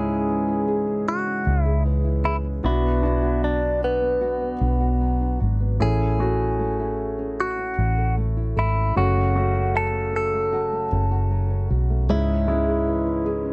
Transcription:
Already playing: fingered electric bass C#2, grand piano G#2 G#3 C#4 E4, nylon-string guitar C#3 C#4 E4, clean electric guitar G#4
0.09 nylon-string guitar G#4
0.29 nylon-string guitar E3
0.48 nylon-string guitar E4
0.68 nylon-string guitar G#4
0.87 nylon-string guitar C#4
1.07 nylon-string guitar C#3 G#4, clean electric guitar F#4
1.26 nylon-string guitar C#4
1.46 fingered electric bass C#2, nylon-string guitar E4
1.62 clean electric guitar E4, nylon-string guitar G#4
1.85 nylon-string guitar E3
2.04 nylon-string guitar E4
2.24 clean electric guitar E4, nylon-string guitar G#4
2.44 nylon-string guitar C#4
2.63 fingered electric bass B1, nylon-string guitar B2 F#4, grand piano B3 D4 F#4, clean electric guitar E4
2.83 nylon-string guitar B3
3.02 grand piano B3 D4 F#4, nylon-string guitar D4
3.22 nylon-string guitar F#4
3.42 nylon-string guitar F#3, clean electric guitar D4
3.81 clean electric guitar B3, nylon-string guitar F#4
4.00 nylon-string guitar B3
4.21 nylon-string guitar B2 F#4
4.41 nylon-string guitar B3
4.60 fingered electric bass B1, nylon-string guitar D4
4.80 nylon-string guitar F#4
5.01 nylon-string guitar F#3
5.20 nylon-string guitar D4
5.40 fingered electric bass G#1, nylon-string guitar F#4
5.60 nylon-string guitar B3
5.80 fingered electric bass A1, nylon-string guitar A2, grand piano A3 C#4 E4, clean electric guitar G#4
6.00 nylon-string guitar C#4
6.19 grand piano A3 C#4 F#4, nylon-string guitar E4
6.59 nylon-string guitar A3
6.79 nylon-string guitar E4
7.19 nylon-string guitar C#4
7.39 clean electric guitar F#4, nylon-string guitar A4
7.59 nylon-string guitar C#4
7.78 fingered electric bass A1, nylon-string guitar E4
7.98 nylon-string guitar A4
8.17 nylon-string guitar A3
8.37 nylon-string guitar E4
8.56 fingered electric bass G#1, clean electric guitar E4, nylon-string guitar A4
8.76 nylon-string guitar C#4
8.96 fingered electric bass F#1, nylon-string guitar F#2 F#4, grand piano C#3 A3 C#4 F#4, clean electric guitar F#4
9.15 nylon-string guitar A3
9.35 grand piano A3 C#4 F#4, nylon-string guitar C#4
9.54 nylon-string guitar F#4
9.74 nylon-string guitar F#3, clean electric guitar A4
9.93 nylon-string guitar C#4
10.13 nylon-string guitar F#4, clean electric guitar A4
10.33 nylon-string guitar A3
10.52 nylon-string guitar F#2 F#4
10.72 nylon-string guitar A3
10.92 fingered electric bass F#1, nylon-string guitar C#4
11.11 nylon-string guitar F#4
11.31 nylon-string guitar F#3
11.51 nylon-string guitar C#4
11.70 fingered electric bass B1, nylon-string guitar F#4
11.90 nylon-string guitar A3
12.09 fingered electric bass C#2, grand piano G#2 G#3 C#4 E4, nylon-string guitar C#3 G#4, clean electric guitar E4
12.29 nylon-string guitar C#4
12.48 grand piano G#3 C#4 E4, nylon-string guitar E4
12.68 nylon-string guitar G#4
12.87 nylon-string guitar E3
13.07 nylon-string guitar E4
13.26 nylon-string guitar G#4
13.45 nylon-string guitar C#4

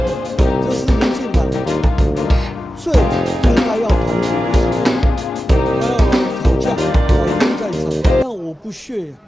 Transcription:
Already playing: string section A#3 C4 D4 F4 G#4, violin section C5
0.07 closed hi-hat
0.25 closed hi-hat
0.37 tuba C2, string section G3 A#3 C4 D#4 G4, kick, closed hi-hat
0.71 closed hi-hat
0.86 tuba C2, string section G3 A#3 C4 D#4 G4, kick, snare, closed hi-hat
1.02 snare, clap
1.19 closed hi-hat
1.34 tuba C2, kick, closed hi-hat
1.52 string section G3 A#3 C4 D#4 G4, closed hi-hat
1.65 tuba D#2, string section G3 A#3 D4 D#4 F4, closed hi-hat
1.83 tuba D2, kick, closed hi-hat
1.98 tuba D2, kick, closed hi-hat
2.15 string section G3 A#3 D4 D#4 F4, closed hi-hat
2.30 kick, crash
2.94 tuba F1, string section G#3 C4 D#4 F4 G4, saxophone section C4 D#4 G#4, kick, closed hi-hat
3.10 snare, closed hi-hat
3.26 closed hi-hat
3.43 tuba G#1, string section G#3 C4 D#4 F4 G4, kick, closed hi-hat
3.57 snare, clap
3.74 closed hi-hat
3.88 tuba A#1, string section A#3 C4 D4 F4 G#4, saxophone section D4 F4 A#4, kick, closed hi-hat
4.05 string section A#3 C4 D4 F4 G#4, closed hi-hat
4.22 closed hi-hat
4.53 tuba A#1, kick, closed hi-hat
4.72 closed hi-hat
4.86 snare, clap
5.03 kick
5.17 closed hi-hat
5.35 closed hi-hat
5.47 tuba C2, string section G3 A#3 C4 D#4 G4, saxophone section D#4 G4 C5, kick, closed hi-hat
5.66 closed hi-hat
5.81 closed hi-hat
5.97 tuba C2, string section G3 A#3 C4 D#4 G4, kick, snare, closed hi-hat
6.13 snare, clap
6.30 closed hi-hat
6.45 tuba C2, kick, closed hi-hat
6.63 string section G3 A#3 C4 D#4 G4, closed hi-hat
6.76 tuba D#2, string section G3 A#3 D4 D#4 F4, saxophone section G4 A#4 D5, closed hi-hat
6.94 tuba D2, kick, closed hi-hat
7.09 tuba D2, kick, closed hi-hat
7.26 string section G3 A#3 D4 D#4 F4, closed hi-hat
7.41 snare, clap
7.58 closed hi-hat
7.73 tuba D#2, closed hi-hat
7.91 closed hi-hat
8.04 tuba F1, string section G#3 C4 D#4 F4 G4, saxophone section G#4 C5 D#5, violin section C5, kick, closed hi-hat

